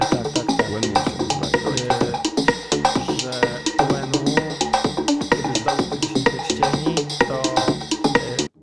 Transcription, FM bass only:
0.12 D2
0.48 A1
0.83 D2
1.19 D2
1.54 D2
2.01 D2
2.37 A1
2.72 D2
3.08 D2
3.43 D2
3.90 D2
4.26 A1
4.61 D2
4.97 D2
5.32 D2
5.79 D2
6.15 A1
6.50 D2
6.86 D2
7.21 D2
7.68 D2
8.04 A1
8.39 D2

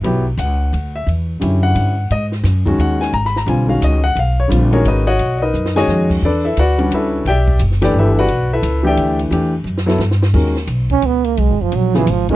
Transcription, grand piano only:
0.03 F#3 B3 E4 G4
0.39 F#5
0.96 E5
1.40 D3 C#4 E4 G4
1.63 F#5
2.12 D#5
2.66 D#3 G#3 C#4 F#4
2.81 F#5
3.01 G#5
3.14 A#5
3.26 B5
3.37 A#5
3.47 D3 G3 C4 F4 G#5
3.67 D#3 G#3 C#4 F#4 F5
3.84 D#5
4.04 F#5
4.19 F5
4.40 C#5
4.48 D3 G3 C4 F4
4.72 D#3 G#3 C#4 F#4 G#4 A#4 C#5
4.88 D#4 A#4 B4 D#5
5.07 F#4 C#5 D#5 F#5
5.37 D5
5.42 D#4 A#4 B4 D#5
5.76 D#3 G#3 C#4 F#4 G#4 C#5 D#5 G#5
6.25 D4 A4 B4 D5
6.45 E4 A4 B4 E5
6.59 F#4 B4 D5 F#5
6.78 G3 C#4 D4 F#4
6.94 E4 A4 B4 E5
7.28 G4 D5 E5 G5
7.82 E3 A3 D4 G4 A4 B4 D5
7.99 E4 A4 B4 E5
8.19 F#4 B4 D5 F#5
8.53 E4 A4 B4 E5
8.83 E3 A3 D4 G4 G5
8.87 G4 D5 E5
9.31 E3 A3 D4 G4
9.86 F#3 B3 E4 A4
10.34 D#3 G#3 C#4 F#4 A#4
11.94 C#3 F#3 B3 F4 G#4
12.29 D#3 G#3 C#4 F#4 A#4

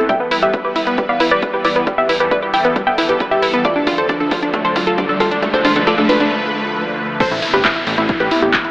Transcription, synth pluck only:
0.09 E5 G5
0.20 B4
0.32 B4
0.43 G4 E5
0.54 B4
0.65 B4
0.87 B4
0.98 B4
1.09 D5 F5
1.20 B4
1.31 B4 D5
1.43 B4
1.54 B4
1.65 B4 D5
1.76 B4
1.87 B4
1.98 G4 E5
2.09 B4
2.20 B4
2.31 B4 D5
2.43 B4
2.54 E5 G5
2.65 B4
2.76 B4
2.87 E5 G5
2.98 B4
3.09 B4
3.20 B4
3.31 G4 E5
3.42 B4
3.54 B4
3.65 F4 D5
3.76 D4
3.87 D4
3.98 A4 C5
4.09 D4
4.20 D4
4.42 D4
4.54 D4
4.65 A4 C5
4.76 D4
4.87 F4 A4
4.98 D4
5.09 D4
5.20 F4 A4
5.31 D4
5.43 D4
5.54 A4 C5
5.65 D4
5.76 D4
5.87 F4 A4
5.98 D4
6.09 D4 B4
6.20 D4
7.20 A4 C5
7.31 E4
7.43 E4
7.54 G4 B4
7.65 E4
7.76 E4
7.98 E4
8.09 E4
8.20 G4 B4
8.31 E4
8.43 E4 G4
8.54 E4
8.65 E4

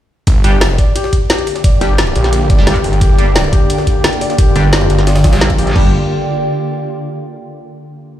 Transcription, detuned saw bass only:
0.27 G1
1.81 G1
2.16 A#1
2.84 G1
3.01 G1
4.56 G1
4.90 G1
5.76 G1

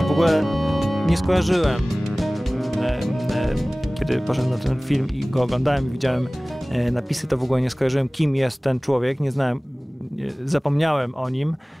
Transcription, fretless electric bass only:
0.00 F#2
0.27 G#2
0.53 D#2
0.81 G#2
1.09 F#2
1.36 G#2
1.52 muted fretless electric bass stroke
1.64 G#2
1.91 G#2
2.19 G#2
2.46 C3
2.73 G#2
3.00 G#2
3.16 muted fretless electric bass stroke
3.29 G#2
3.55 D#2
3.83 G#2
4.11 G#2
4.38 G#2
4.66 C3
4.94 G#2
5.09 muted fretless electric bass stroke
5.23 G#2
5.38 muted fretless electric bass stroke
5.50 A#1
5.77 D#2
6.05 D#2
6.22 muted fretless electric bass stroke
6.33 D#2
6.61 D#2
6.88 G2
7.16 D#3
7.44 D#2
7.71 D#2
7.98 A#1
8.25 D#2
8.41 muted fretless electric bass stroke
8.53 D#2
8.81 D#2
9.08 G2
9.36 D#3
9.63 D#2
9.78 muted fretless electric bass stroke
9.91 D#2
10.19 A#1

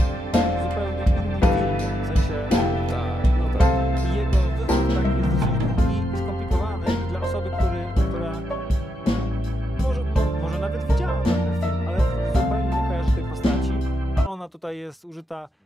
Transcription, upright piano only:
Already playing: D4 F4 A4 C5 F5
0.33 D4 F4 A4 C5 F5
1.42 G2 E3 G4 A4 B4 F5
2.50 E4 G4 A4 B4 F5
2.58 G5
3.59 C3 A4 C5 F5
4.68 C3 E4 G4 A#4 C5 G5
5.04 E5
5.42 G5
5.77 F3 A3 C4 F4
6.13 G4
6.50 A4
6.86 A#4
7.22 C5
7.53 F5
7.58 E5
7.96 E3 G3 C#4
8.50 C#5
9.05 E3 G3 C#4
10.15 F3 A3 D4 C5
10.53 D5
10.90 A#4
11.08 C5
11.25 F3 A#3 D4 D5
11.62 E5
11.99 C5
12.17 D5
12.34 F3 A3 C4 F5
12.72 A5
13.44 E3 G3 C4
14.18 E5

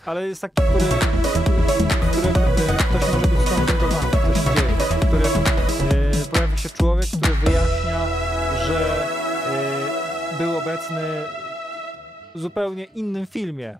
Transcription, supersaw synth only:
0.57 C#5 E5
0.68 E4
0.80 E4
0.91 C#5 E5
1.02 E4
1.13 E4
1.24 B4 D#5
1.35 E4
1.46 E4
1.57 E4
1.68 E4 C#5
1.80 E4
1.91 E4
2.02 B4 D#5
2.13 E4
2.24 E4
2.35 D#5 F#5
2.47 B4
2.57 B4
2.68 D#5 F#5
2.80 B4
2.91 B4
3.02 B4 D#5
3.13 B4
3.24 B4
3.35 B4
3.46 B4 D#5
3.58 B4
3.69 B4
3.80 B4 D#5
3.91 B4
4.02 B4
4.13 C#5 E5
4.24 E4
4.35 E4
4.46 C#5 E5
4.57 E4
4.69 E4
4.80 B4 D#5
4.91 E4
5.02 E4
5.13 E4
5.24 E4 C#5
5.35 E4
5.46 E4
5.57 B4 D#5
5.68 E4
5.80 E4
7.46 E5

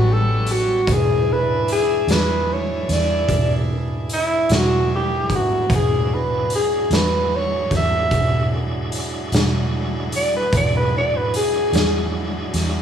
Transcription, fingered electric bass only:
Already playing: A1
0.87 E1
2.07 E2
2.89 E2
3.28 E1
4.50 E1
5.69 E1
6.90 E2
7.71 E2
8.11 E1
9.32 E1
10.53 E1
11.73 E2
12.54 E2

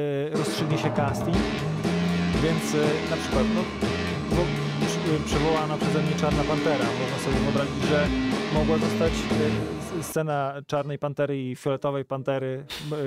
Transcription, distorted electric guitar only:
1.33 D2 D3
1.58 muted distorted electric guitar stroke
1.84 F2 F3
2.35 D2 D3
2.85 E2 E3
3.35 A2 A3
3.61 D2
3.87 F2 F3
4.12 D2
4.35 D2 D3
4.83 E2 E3
5.09 D2
5.32 D2 D3
5.58 muted distorted electric guitar stroke
5.82 F2 F3
6.31 D2 D3
6.82 E2 E3
7.32 A2 A3
7.57 D2
7.80 F2 F3
8.07 C3 C4
8.31 D2 D3
8.56 A2 A3
9.06 D2 D3
9.32 D2 A2 D3

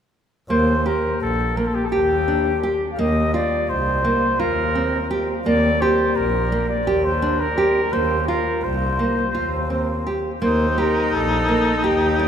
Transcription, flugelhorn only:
0.50 C5
0.86 A#4
1.22 A4
1.57 A#4
1.67 A4
1.75 G4
1.84 A4
1.92 G4
2.92 F5
2.99 D#5
3.34 D5
3.69 C5
4.40 A#4
5.46 D5
5.81 C5
6.16 A#4
6.69 D5
7.04 C5
7.40 A#4
7.93 C5
8.28 A#4
8.64 C5
10.43 C5
10.79 A#4
11.14 A4
11.85 G4

